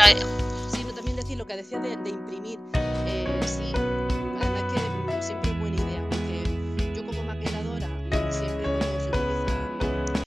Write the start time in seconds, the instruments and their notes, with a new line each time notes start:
0.05 fingered electric bass G#1, grand piano F#3 B3 D#4 B4, kick, closed hi-hat
0.39 kick, closed hi-hat
0.58 closed hi-hat
0.73 snare, closed hi-hat
1.07 fingered electric bass F#1, kick, closed hi-hat
1.25 closed hi-hat
1.74 grand piano F#3 B3 D#4
2.74 fingered electric bass B1, clean electric guitar B2 D#3 F#3 B3 F#4 B4, grand piano D#3 F#3 B3 D#4 D#5, kick, crash
2.94 snare
3.07 clean electric guitar F#3 B3 F#4 B4, closed hi-hat
3.26 fingered electric bass B1, grand piano C#4 C#5
3.41 clean electric guitar B2 D#3 F#3 B3 F#4 B4, snare, closed hi-hat
3.74 fingered electric bass B1, grand piano B3 B4, clean electric guitar B3 F#4 B4, kick, closed hi-hat
3.78 clean electric guitar F#3
4.08 clean electric guitar F#3 B3 F#4 B4, kick, closed hi-hat
4.41 fingered electric bass F#2, grand piano B3 B4, clean electric guitar B3 F#4 B4, kick, closed hi-hat
4.46 clean electric guitar F#3
4.75 clean electric guitar B2 D#3 F#3 B3 F#4 B4, snare, closed hi-hat
5.08 clean electric guitar B3 F#4 B4, grand piano E4 E5, closed hi-hat
5.13 clean electric guitar F#3
5.43 fingered electric bass E2, clean electric guitar E3 G#3 B3 E4 G#4, kick, closed hi-hat
5.76 grand piano E3 G#3 B3, clean electric guitar B3 E4 G#4, kick, closed hi-hat
5.96 fingered electric bass E2
6.11 clean electric guitar E3 G#3 B3 E4 G#4, snare, closed hi-hat
6.44 fingered electric bass E2, clean electric guitar B3 E4 G#4, kick, closed hi-hat
6.77 clean electric guitar G#3 B3 E4 G#4, kick, closed hi-hat
7.11 fingered electric bass D#2, clean electric guitar B3 E4 G#4, closed hi-hat
7.45 clean electric guitar E3 G#3 B3 E4 G#4, snare, closed hi-hat
7.79 fingered electric bass C#2, clean electric guitar C#4 E4 G#4, closed hi-hat
8.12 clean electric guitar C#3 G#3 C#4 E4 G#4, grand piano E3 G#3 C#4 E4 D#5, kick, closed hi-hat
8.32 snare
8.46 clean electric guitar C#4 E4 G#4, closed hi-hat
8.64 fingered electric bass C#2, grand piano C#4 C#5
8.80 clean electric guitar C#3 G#3 C#4 E4 G#4, snare, closed hi-hat
9.13 fingered electric bass C#2, grand piano B3 B4, clean electric guitar C#4 E4 G#4, kick, closed hi-hat
9.47 clean electric guitar G#3 C#4 E4 G#4, kick, closed hi-hat
9.80 fingered electric bass C#2, grand piano E3 G#3 B3 C#4 B4, clean electric guitar E4 G#4, kick, closed hi-hat
9.84 clean electric guitar C#4
10.14 clean electric guitar C#3 G#3 C#4 E4 G#4, snare, closed hi-hat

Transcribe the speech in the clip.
sí, no, también decir lo que decía de, imprimir. Eh, sí, mm, además es que mm, siempre es buena idea, aunque yo como maquetadora, siempre cuando se utilizan